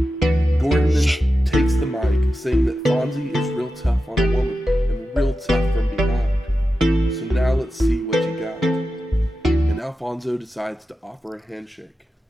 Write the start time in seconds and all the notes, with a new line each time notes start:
0.22 D2 E3 D4 F#4 B4
0.71 D2 E3 D4 F#4 A4
1.21 C2
1.53 B1 D3 B3 E4 A4
2.03 C2 F#4
2.52 B1 E4
2.85 D3 B3 A4 B4
3.35 D3 B3 A4
3.84 B1
4.17 G1 E3 B3 G4
4.67 E1 B4
5.16 F#1 D5
5.49 G1 E3 B3 G4 B4
5.98 G1 E3 B3 G4 D5
6.48 F#1
6.81 A1 E3 C4 E4 A4
7.30 B1 F#4
7.80 A1 E4
8.13 E3 C4 A4 B4
8.62 E3 C4 A4
9.12 A1
9.45 D2 E3 D4 E4 F#4